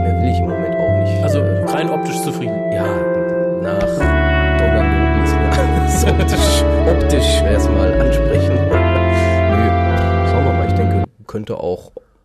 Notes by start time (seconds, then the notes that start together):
Already playing: F2 E3 F3 G4 A4 F5
0.45 G2 F3 E4 G4
0.49 C5 E5
0.88 G2
1.29 D5
1.63 F3 E4 G4
1.67 A4 G5
2.46 E5
2.80 F3 E4 G4
2.85 C5
3.64 D5
3.97 D3 F#3 C#4 E4 F#4
4.02 D2 F4 E5
4.09 F#4
4.78 E3 E4 F#5
5.16 D3 C#4 E4
5.21 G#4 F#5
5.28 A4
5.97 D#2
6.34 D2 C#3 D3 E4
6.39 G#4 D5
6.46 A4
6.80 E5
6.90 D5
6.99 C#5
7.08 D5
7.18 E5
7.50 D3 D5
7.54 C#4 E4 F#4 C#5
7.94 A1
8.33 F#2 D5
8.70 F2 F3 A3 E4 F4 G4 E5
8.75 A4
9.50 E3 G4 F5
9.86 E3 F3 G4
9.91 B4 F5
10.68 F#2